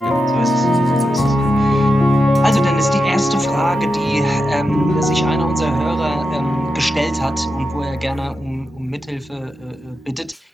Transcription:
Already playing: grand piano A#2 F3 A#3 F4 C#5, cor anglais F4
0.10 cello section C3, cor anglais D#4, grand piano C#5
0.36 grand piano A#3
0.63 grand piano F3
0.91 grand piano A#3
1.16 grand piano C#2, cello section C#3, cor anglais C#4
1.45 grand piano G#2
1.72 grand piano G#3
2.00 grand piano F4
2.28 grand piano C#5
2.57 grand piano F4
2.84 grand piano C#5
3.13 grand piano F4
3.43 cor anglais A#3, grand piano C#5
3.73 grand piano G#3
4.06 grand piano G#2
4.36 grand piano G#3
4.68 grand piano D#2, cello section D#2, cor anglais F#3
4.74 grand piano D#3
4.81 grand piano F#3
4.88 grand piano F#4
4.96 grand piano A#4
5.03 grand piano F#5

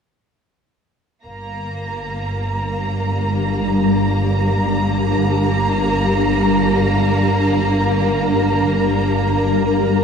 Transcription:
1.25 double bass section G1, ambient pad G3, violin section A#3 A#5
1.76 ambient pad G4
2.24 ambient pad D4
3.90 ambient pad A#4
8.25 ambient pad G4

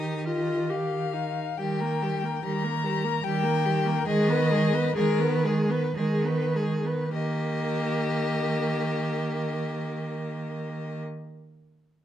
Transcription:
Already playing: cello D#3, viola D#4, violin G4 D#6
0.26 viola F4, violin D#5
0.70 viola G4, violin F5
1.13 viola D#4
1.58 cello D#3, viola G3, violin G4 G5
1.80 viola A#3, violin A#4
2.02 viola G3, violin G4
2.23 viola A#3, violin A#4
2.43 cello D#3, viola G3, violin G4 A#5
2.64 viola A#3, violin A#4
2.84 viola G3, violin G4
3.04 viola A#3, violin A#4
3.23 cello D#3, viola G3, violin G4 G5
3.43 viola A#3, violin A#4
3.65 viola G3, violin G4
3.85 viola A#3, violin A#4
4.07 cello D#3, viola G#3, violin G#4 D#5
4.28 viola B3, violin B4
4.51 viola G#3, violin G#4
4.73 viola B3, violin B4
4.95 cello D#3, viola G#3, violin G#4 A#4
5.19 viola B3, violin B4
5.44 viola G#3, violin G#4
5.69 viola B3, violin B4
5.96 cello D#3, viola G#3, violin G#4
6.24 viola B3, violin B4
6.55 viola G#3, violin G#4
6.84 viola B3, violin B4
7.11 cello D#3, viola A#3, violin G4 D#5

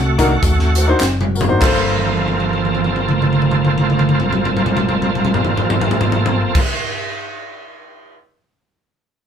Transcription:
Already playing: fingered electric bass C2, grand piano D3, tonewheel organ A3 F#4
0.18 grand piano A#3 D4 D#4 F#4 A#4, kick, closed hi-hat, tambourine
0.43 fingered electric bass D#2, kick, closed hi-hat, tambourine
0.59 snare
0.75 grand piano F#4 C5, closed hi-hat, tambourine
0.87 grand piano A#3 D4 D#4 F#4 C5
1.00 fingered electric bass F#1, snare, clap, tambourine
1.21 mid tom
1.35 grand piano F#4 A#4, tambourine
1.41 floor tom
1.48 grand piano A#3 D4 D#4 F#4 C5
1.58 fingered electric bass G1, grand piano G2 A#3 F4, tonewheel organ F3 A#3 C4 A4, kick, clap, crash
1.63 grand piano A4 C5
1.98 high tom
2.08 high tom
2.17 high tom
2.28 high tom
2.40 high tom
2.53 high tom
2.65 high tom
2.75 high tom
2.84 high tom
2.96 high tom
3.08 mid tom
3.22 mid tom
3.33 mid tom
3.42 mid tom
3.51 mid tom
3.65 mid tom
3.78 mid tom
3.90 mid tom
3.99 mid tom
4.09 mid tom
4.20 mid tom
4.33 mid tom
4.45 mid tom
4.57 mid tom
4.66 mid tom
4.77 mid tom
4.89 mid tom
5.02 mid tom
5.15 mid tom
5.25 mid tom
5.34 floor tom
5.45 floor tom
5.57 floor tom
5.70 floor tom
5.81 floor tom
5.91 floor tom
6.01 floor tom
6.12 floor tom
6.26 floor tom
6.55 kick, crash

